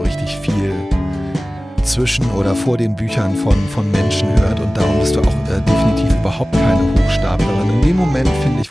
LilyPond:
<<
  \new Staff \with { instrumentName = "Fiddle" } { \time 4/4 \key d \major \tempo 4 = 139 e''8 d''8 b'8 a'8 gis'8 g'8 fis'8 cis'8~ | cis'8 r2. r8 | r1 | r1 |
\tuplet 3/2 { e''4 d''8 b'8 a'8 b'8 a'8 gis'8 g'8 fis'8 g'8 e'8 } | }
  \new Staff \with { instrumentName = "Steel-string acoustic guitar" } { \time 4/4 \key d \major << { r4 <g b d' g'>8 <d' g'>8 r2 | r4 <e a cis' e'>8 <cis' e'>8 r4 <e a cis' e'>8 <cis' e'>8 | r4 <d a d' fis'>4 r4 <d a d' fis'>8 <d' fis'>8 | r4 <e a cis' e'>8 <cis' e'>8 r4 <e a cis' e'>8 <cis' e'>8 |
r4 <g b d' g'>8 <d' g'>8 r4 <g b d' g'>8 <d' g'>8 | } \\ { g,2 fis,4 g,4 | a,2 e,2 | d2 a,2 | a,2 e,2 |
g,2 d2 | } >> }
  \new Staff \with { instrumentName = "Upright bass" } { \clef bass \time 4/4 \key d \major g,,2 d,2 | a,,2 r2 | d,8 r8 fis,4 e,4 d,4 | cis,4 b,,4 a,,8 r8 e,,4 |
g,,4 a,,4 b,,4 d,4 | }
  \new DrumStaff \with { instrumentName = "Drums" } \drummode { \time 4/4 <hh bd>8 hh8 <hh sn>4 <hh bd>8 hh8 <hh sn>4 | <hh bd>8 hh8 <hh sn>4 r4 r4 | <cymc bd>8 cymr8 <cymr sn>8 cymr8 <bd cymr>8 cymr8 <cymr sn>8 cymr8 | <bd cymr>8 cymr8 <cymr sn>8 cymr8 <bd cymr>8 cymr8 <cymr sn>8 cymr8 |
<bd cymr>8 cymr8 <cymr sn>8 cymr8 <bd cymr>8 cymr8 <cymr sn>8 cymr8 | }
>>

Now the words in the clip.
richtig viel zwischen oder vor den Büchern von, von Menschen hört und darum bist du auch äh, definitiv überhaupt keine Hochstaplerin. In dem Moment, finde ich,